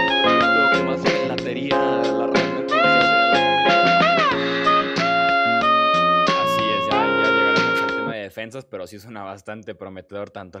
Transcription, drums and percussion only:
0.08 kick, closed hi-hat
0.27 snare
0.41 kick, closed hi-hat
0.74 closed hi-hat
1.06 snare, closed hi-hat, tambourine
1.38 kick, closed hi-hat
1.71 kick, closed hi-hat
2.04 closed hi-hat
2.36 snare, closed hi-hat, tambourine
2.68 closed hi-hat
3.01 kick, closed hi-hat
3.34 closed hi-hat
3.68 snare
3.85 snare
4.00 snare
4.17 snare
4.31 kick, crash
4.64 closed hi-hat
4.96 snare, closed hi-hat, tambourine
5.29 kick, closed hi-hat
5.61 kick, closed hi-hat
5.94 closed hi-hat
6.27 snare, closed hi-hat, tambourine
6.59 kick, closed hi-hat
6.91 kick, closed hi-hat
7.24 closed hi-hat
7.56 snare, closed hi-hat, tambourine
7.75 snare
7.89 kick, closed hi-hat

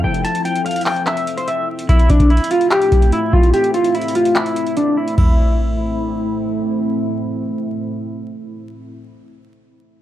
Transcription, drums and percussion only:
0.15 closed hi-hat
0.25 closed hi-hat
0.35 closed hi-hat
0.45 closed hi-hat
0.56 closed hi-hat
0.66 closed hi-hat
0.71 closed hi-hat
0.76 closed hi-hat
0.81 closed hi-hat
0.86 clap, open hi-hat
0.97 closed hi-hat
1.07 clap, closed hi-hat
1.17 closed hi-hat
1.28 closed hi-hat
1.38 closed hi-hat
1.48 closed hi-hat
1.79 closed hi-hat
1.89 kick, closed hi-hat
1.99 closed hi-hat
2.10 kick, closed hi-hat
2.20 kick, closed hi-hat
2.30 closed hi-hat
2.37 closed hi-hat
2.44 closed hi-hat
2.51 closed hi-hat
2.61 closed hi-hat
2.71 clap, closed hi-hat
2.82 closed hi-hat
2.92 kick, closed hi-hat
3.02 closed hi-hat
3.12 closed hi-hat
3.33 kick
3.43 closed hi-hat
3.54 closed hi-hat
3.64 closed hi-hat
3.74 closed hi-hat
3.84 closed hi-hat
3.95 closed hi-hat
4.02 closed hi-hat
4.08 closed hi-hat
4.15 closed hi-hat
4.25 closed hi-hat
4.36 clap, closed hi-hat
4.46 closed hi-hat
4.56 closed hi-hat
4.67 closed hi-hat
4.77 closed hi-hat
5.08 closed hi-hat
5.18 kick, floor tom, crash

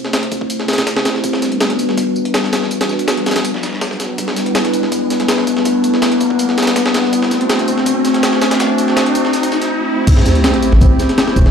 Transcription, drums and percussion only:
0.05 snare
0.13 snare, closed hi-hat, tambourine
0.23 closed hi-hat
0.32 kick, closed hi-hat, tambourine
0.41 kick
0.50 closed hi-hat, tambourine
0.60 snare
0.68 snare, closed hi-hat, tambourine
0.73 snare, closed hi-hat
0.78 snare, closed hi-hat
0.87 snare, closed hi-hat, tambourine
0.96 snare
1.05 snare, closed hi-hat, tambourine
1.15 snare
1.24 kick, closed hi-hat, tambourine
1.33 snare
1.42 snare, closed hi-hat, tambourine
1.52 closed hi-hat
1.60 snare, closed hi-hat, tambourine
1.70 snare, closed hi-hat
1.79 closed hi-hat, tambourine
1.89 snare
1.97 kick, closed hi-hat, tambourine
2.16 tambourine
2.25 closed hi-hat
2.34 snare, closed hi-hat, tambourine
2.44 snare
2.53 snare, closed hi-hat, tambourine
2.62 snare
2.71 closed hi-hat, tambourine
2.81 snare, closed hi-hat
2.89 snare, tambourine
2.99 closed hi-hat
3.08 snare, closed hi-hat, tambourine
3.17 closed hi-hat
3.26 snare, closed hi-hat, tambourine
3.31 snare, closed hi-hat
3.36 snare, closed hi-hat
3.45 closed hi-hat, tambourine
3.54 snare
3.63 snare, closed hi-hat, tambourine
3.73 snare
3.81 snare, tambourine
3.91 snare
4.00 snare, closed hi-hat, tambourine
4.18 kick, closed hi-hat, tambourine
4.28 snare
4.36 snare, closed hi-hat, tambourine
4.46 closed hi-hat
4.55 snare, closed hi-hat, tambourine
4.65 snare, closed hi-hat
4.73 closed hi-hat, tambourine
4.83 snare
4.92 kick, closed hi-hat, tambourine
5.10 snare, closed hi-hat, tambourine
5.20 snare, closed hi-hat
5.28 snare, closed hi-hat, tambourine
5.38 snare
5.47 kick, closed hi-hat, tambourine
5.57 snare
5.65 kick, closed hi-hat, tambourine
5.84 closed hi-hat, tambourine
5.94 snare
6.02 snare, closed hi-hat, tambourine
6.12 closed hi-hat
6.20 kick, closed hi-hat, tambourine
6.30 kick
6.39 closed hi-hat, tambourine
6.49 snare
6.58 snare, closed hi-hat, tambourine
6.63 snare, closed hi-hat
6.67 snare, closed hi-hat
6.76 snare, closed hi-hat, tambourine
6.86 snare
6.94 snare, closed hi-hat, tambourine
7.04 snare
7.13 kick, closed hi-hat, tambourine
7.22 snare
7.31 snare, closed hi-hat, tambourine
7.41 closed hi-hat
7.50 snare, closed hi-hat, tambourine
7.59 snare, closed hi-hat
7.68 closed hi-hat, tambourine
7.78 snare
7.86 kick, closed hi-hat, tambourine
8.05 snare, closed hi-hat, tambourine
8.14 snare, closed hi-hat
8.23 snare, closed hi-hat, tambourine
8.33 snare
8.41 snare, closed hi-hat, tambourine
8.51 snare, closed hi-hat
8.60 snare, closed hi-hat, tambourine
8.78 closed hi-hat, tambourine
8.88 snare
8.97 snare, closed hi-hat, tambourine
9.06 closed hi-hat
9.15 kick, closed hi-hat, tambourine
9.25 snare
9.33 snare, closed hi-hat, tambourine
9.43 kick, closed hi-hat
9.52 snare, tambourine
9.62 snare, closed hi-hat
10.07 kick, closed hi-hat, crash, tambourine
10.17 snare
10.26 snare, closed hi-hat, tambourine
10.35 closed hi-hat
10.44 snare, closed hi-hat, tambourine
10.54 snare, closed hi-hat
10.62 closed hi-hat, tambourine
10.72 snare
10.81 kick, closed hi-hat, tambourine
10.99 snare, closed hi-hat, tambourine
11.09 snare, closed hi-hat
11.18 snare, closed hi-hat, tambourine
11.28 snare
11.36 kick, closed hi-hat, tambourine
11.46 snare

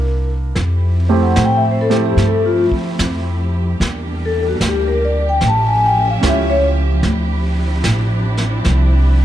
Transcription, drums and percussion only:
0.56 brush sweep, snare
1.36 snare, hi-hat pedal
1.91 snare
2.18 brush sweep, snare
2.72 kick
2.99 snare, hi-hat pedal
3.81 brush sweep, snare
4.61 snare, hi-hat pedal
5.41 brush sweep, snare
6.23 snare, hi-hat pedal
7.03 brush sweep, snare
7.84 snare, hi-hat pedal
8.37 snare
8.64 brush sweep, snare

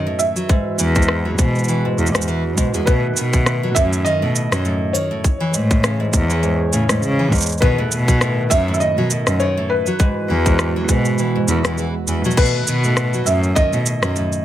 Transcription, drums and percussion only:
0.19 shaker
0.36 shaker
0.49 kick, shaker
0.79 shaker
0.95 kick, shaker
1.02 shaker
1.08 cross-stick
1.38 kick, shaker
1.55 shaker
1.59 shaker
1.64 shaker
1.68 shaker
1.98 shaker
2.06 shaker
2.15 cross-stick, shaker
2.22 shaker
2.28 shaker
2.58 kick, shaker
2.74 shaker
2.87 kick, shaker
3.17 shaker
3.33 kick, shaker
3.46 cross-stick, shaker
3.76 kick, shaker
3.93 shaker
4.06 shaker
4.35 shaker
4.52 cross-stick, shaker
4.65 shaker
4.95 shaker
5.24 kick, shaker
5.54 shaker
5.71 kick, shaker
5.84 cross-stick, shaker
6.13 kick, shaker
6.30 shaker
6.43 shaker
6.73 shaker
6.89 cross-stick, shaker
7.02 shaker
7.32 kick, shaker
7.35 shaker
7.38 shaker
7.41 shaker
7.42 shaker
7.46 shaker
7.52 shaker
7.58 shaker
7.62 kick, shaker
7.92 shaker
8.08 kick, shaker
8.21 cross-stick, shaker
8.51 kick, shaker
8.74 shaker
8.81 shaker
9.10 shaker
9.27 cross-stick, shaker
9.40 shaker
9.86 shaker
9.99 kick, shaker
10.46 kick, shaker
10.59 cross-stick, shaker
10.89 kick, shaker
11.05 shaker
11.18 shaker
11.48 shaker
11.65 cross-stick, shaker
11.78 shaker
12.08 shaker
12.24 shaker
12.31 shaker
12.37 kick, crash, shaker
12.46 shaker
12.67 shaker
12.84 shaker
12.97 cross-stick, shaker
13.13 shaker
13.26 shaker
13.43 shaker
13.56 kick, shaker
13.73 shaker
13.86 shaker
14.03 cross-stick, shaker
14.16 shaker
14.32 shaker

